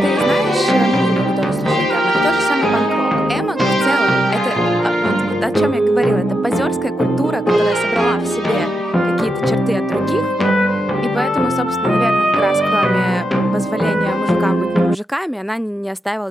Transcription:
Already playing: nylon-string guitar G2 D3 F3 B3 D4 G4, violin section D#4, trumpet G4
0.18 analog synth bass D2, nylon-string guitar F3 B3 D4, violin section B4, trumpet D5
0.22 nylon-string guitar G4
0.43 nylon-string guitar F3 B3 D4 G4, violin section G4, trumpet C5
0.68 analog synth bass C2, nylon-string guitar C3 G3 C4 D#4 G4
0.93 analog synth bass B1
1.16 analog synth bass C2, nylon-string guitar G3 C4 D#4 G4
1.42 analog synth bass D2
1.65 analog synth bass D#2, nylon-string guitar D#3 F3 A#3 D#4 G4, violin section G4, trumpet C5
1.90 violin section G4, trumpet A#4
2.15 analog synth bass D#2, nylon-string guitar F3 A#3 D#4 G4
2.39 nylon-string guitar A#3 D#4 G4
2.62 analog synth bass G#1, nylon-string guitar G#3 C4 D#4 A#4, violin section D#4, trumpet G#4
2.87 violin section C4, trumpet D#4
3.11 analog synth bass D#2, nylon-string guitar G#3 C4 D#4 A#4
3.36 nylon-string guitar C4 D#4 A#4
3.57 analog synth bass C2, nylon-string guitar C3 G3 C4 D#4, trumpet C5
3.61 nylon-string guitar G4, violin section G4
3.81 violin section G4, trumpet A#4
4.08 analog synth bass C2, nylon-string guitar G3 C4 D#4 G4
4.30 violin section F4, trumpet G#4
4.56 analog synth bass A#1, nylon-string guitar A#2 D3 F3 A#3 D4 A#4
4.79 violin section F4, trumpet A#4
5.05 analog synth bass G1, nylon-string guitar F3 A#3 D4 A#4
5.31 nylon-string guitar F3 A#3 D4 A#4
5.54 analog synth bass G#1, nylon-string guitar G#2 D#3 G#3 C4 D#4 G#4
6.01 analog synth bass C2, nylon-string guitar G#3 C4 D#4 G#4
6.28 nylon-string guitar G#3 C4 D#4 G#4
6.51 analog synth bass F1, nylon-string guitar F3 C4 D#4 A4
6.98 analog synth bass C2, nylon-string guitar F3 C4 D#4 A4
7.24 nylon-string guitar C4 D#4 A4
7.45 analog synth bass A#1, nylon-string guitar A#2 D3 F3 A#3 D4 G#4, trumpet C5
7.50 violin section G#4
7.72 violin section G4, trumpet A#4
7.95 analog synth bass F2, nylon-string guitar F3 A#3 D4 G#4, violin section F4, trumpet G#4
8.21 nylon-string guitar F3 A#3 D4 G#4, violin section D#4, trumpet G4
8.43 analog synth bass D#2, nylon-string guitar D#3 G3 A#3 D#4 G4
8.93 analog synth bass F2, nylon-string guitar F3 B3 D4 G4, trumpet F4
9.19 analog synth bass D2, trumpet G4
9.42 analog synth bass C2, nylon-string guitar C3 G3 C4 D#4 G4
9.69 trumpet G4
9.92 analog synth bass G#1, nylon-string guitar G3 C4 D#4 G4, trumpet C5
10.39 analog synth bass G1, nylon-string guitar G2 D3 G3 B3 D4 G4, trumpet B4
10.67 trumpet C5
10.89 analog synth bass D2, nylon-string guitar G3 B3 D4 G4, trumpet G4
11.16 trumpet A4
11.37 analog synth bass F1, nylon-string guitar F3 C4 F4 A4
11.64 trumpet A4
11.84 analog synth bass C2, nylon-string guitar F3 C4 F4 A4, trumpet D#5
12.33 analog synth bass G1, nylon-string guitar G2 D3 G3 B3 D4 G4, trumpet D5
12.61 trumpet D#5
12.82 analog synth bass B1, nylon-string guitar G3 B3 D4 G4, trumpet B4
13.08 nylon-string guitar G3 B3 D4 G4, trumpet C5
13.31 analog synth bass C2, nylon-string guitar C3 D#3 G3 C4 D4 G4
13.58 trumpet C5
13.80 analog synth bass E2, nylon-string guitar G3 C4 D4 G4, trumpet B4
14.06 nylon-string guitar G3 C4 D4 G4, trumpet C5
14.28 analog synth bass F2, nylon-string guitar F3 G#3 C4 F4 G4
14.55 trumpet C5
14.76 analog synth bass F2, nylon-string guitar G#3 C4 F4 G4, trumpet F4

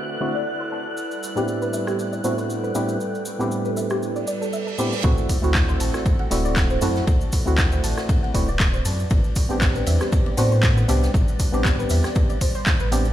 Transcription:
Already playing: synth stab D3 A3 C4 E4 F#4, analog synth pad E4 F#4 A4 B4 D5 F#5, string machine F#6
0.09 synth arpeggio sound F#5
0.20 synth stab D3 A3 C4 E4 F#4, synth arpeggio sound D5
0.35 synth arpeggio sound D5
0.60 synth arpeggio sound C5
0.72 synth arpeggio sound A5
0.97 analog synth pad G3 A4, cabasa
1.11 cabasa
1.23 cabasa
1.35 synth stab A2 B3 C4 D4 E4 G4, synth arpeggio sound G4, cabasa
1.48 cabasa
1.60 analog synth pad G4, synth arpeggio sound B4, cabasa
1.73 synth arpeggio sound E5, cabasa
1.87 synth arpeggio sound G4, cross-stick, cabasa
1.99 cabasa
2.13 synth arpeggio sound D5, cabasa
2.24 synth stab A2 B3 C4 D4 E4 F#4, synth arpeggio sound C5, cabasa
2.38 synth arpeggio sound C5, cabasa
2.50 cabasa
2.64 synth arpeggio sound B4, cabasa
2.75 synth stab A2 B3 C4 D4 E4 G4, synth arpeggio sound E5, cabasa
2.89 cabasa
3.00 cabasa
3.15 cabasa
3.25 cabasa
3.39 synth stab A2 B3 C4 D4 E4 G4, synth arpeggio sound G4, cabasa
3.51 cabasa
3.65 synth arpeggio sound B4, cabasa
3.77 synth arpeggio sound E5, cabasa
3.90 synth arpeggio sound G4, cross-stick, cabasa
4.02 reverse cymbal, cabasa
4.16 synth arpeggio sound D5, cabasa
4.27 synth arpeggio sound D5, cabasa
4.41 synth arpeggio sound A4, cabasa
4.53 synth arpeggio sound E5, cabasa
4.67 synth arpeggio sound A4, cabasa
4.78 synth stab A2 B3 C4 D4 E4 G4, synth arpeggio sound C5, cabasa
4.92 cabasa
5.03 sub bass D2, synth stab A3 C4 E4 F#4, analog synth pad C4 F#4 A4 D5, kick, ride, sub drop, cabasa
5.18 cabasa
5.29 kick, open hi-hat, ride, cabasa
5.42 sub bass D2, synth stab A3 C4 E4 F#4, synth arpeggio sound F#4, cabasa
5.55 kick, snare, clap, ride, cabasa
5.69 synth arpeggio sound C5, cabasa
5.80 sub bass A1, synth arpeggio sound A5, open hi-hat, ride, cabasa
5.94 synth arpeggio sound F#4, cross-stick, snare, cabasa
6.06 kick, ride, cabasa
6.19 synth arpeggio sound F#5, ride
6.31 sub bass D1, synth stab A3 C4 E4 F#4, synth arpeggio sound D5, snare, open hi-hat, ride, cabasa
6.45 synth arpeggio sound D5, cabasa
6.56 kick, snare, clap, ride, cabasa
6.70 synth arpeggio sound C5, cabasa
6.81 sub bass F#2, synth stab A3 C4 E4 F#4, synth arpeggio sound A5, open hi-hat, ride, cabasa
6.95 snare, cabasa
7.07 sub bass D2, analog synth pad B4, kick, ride, cabasa
7.21 cabasa
7.32 kick, open hi-hat, ride, cabasa
7.45 sub bass D2, synth stab A3 C4 E4 F#4, synth arpeggio sound F#4, cabasa
7.58 kick, snare, clap, ride, cabasa
7.72 synth arpeggio sound C5, cabasa
7.84 sub bass A1, synth arpeggio sound A5, open hi-hat, ride, cabasa
7.98 synth arpeggio sound F#4, cross-stick, snare, cabasa
8.09 kick, ride, cabasa
8.23 synth arpeggio sound F#5, ride
8.34 sub bass D1, synth stab A3 C4 E4 F#4, synth arpeggio sound D5, kick, open hi-hat, ride, cabasa
8.48 synth arpeggio sound D5, cabasa
8.60 kick, snare, clap, ride, cabasa
8.74 synth arpeggio sound C5, cabasa
8.85 sub bass F#2, synth arpeggio sound A5, open hi-hat, ride, cabasa
8.99 cabasa
9.10 sub bass A1, analog synth pad G3 B4, kick, ride, cabasa
9.24 cabasa
9.36 kick, open hi-hat, ride, cabasa
9.49 sub bass A1, synth stab B3 C4 D4 G4, synth arpeggio sound G4, cabasa
9.61 kick, snare, clap, ride, cabasa
9.75 synth arpeggio sound B4, cabasa
9.86 sub bass E2, synth arpeggio sound E5, open hi-hat, ride, cabasa
10.00 synth arpeggio sound G4, cross-stick, snare, cabasa
10.12 kick, ride, cabasa
10.26 synth arpeggio sound D5, ride
10.37 sub bass A2, synth stab B3 C4 D4 F#4, synth arpeggio sound C5, snare, open hi-hat, ride, cabasa
10.52 synth arpeggio sound C5, cabasa
10.62 kick, snare, clap, ride, cabasa
10.77 synth arpeggio sound B4, cabasa
10.88 sub bass C2, synth stab B3 C4 D4 G4, synth arpeggio sound E5, open hi-hat, ride, cabasa
11.02 snare, cabasa
11.14 sub bass A1, kick, ride, cabasa
11.28 cabasa
11.39 kick, open hi-hat, ride, cabasa
11.52 sub bass A1, synth stab B3 C4 D4 G4, synth arpeggio sound G4, cabasa
11.64 kick, snare, clap, ride, cabasa
11.79 synth arpeggio sound B4, cabasa
11.89 sub bass E2, synth arpeggio sound E5, open hi-hat, ride, cabasa
12.04 synth arpeggio sound G4, cross-stick, snare, cabasa
12.15 kick, ride, cabasa
12.30 synth arpeggio sound D5, ride, cabasa
12.41 synth arpeggio sound C5, kick, open hi-hat, ride, cabasa
12.55 synth arpeggio sound C5, cabasa
12.66 kick, snare, clap, ride, cabasa
12.80 sub bass A1, synth arpeggio sound B4, cabasa
12.92 synth stab B3 C4 D4 G4, synth arpeggio sound E5, open hi-hat, ride, cabasa
13.05 cabasa

